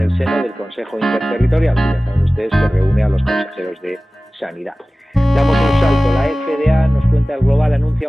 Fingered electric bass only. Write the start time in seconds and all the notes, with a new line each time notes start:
Already playing: F2
1.40 A#1
2.16 F1
2.53 G1
2.73 G#1
2.91 C2
5.16 A#1
5.73 G#1
6.66 C2
7.04 A#1
7.41 A#1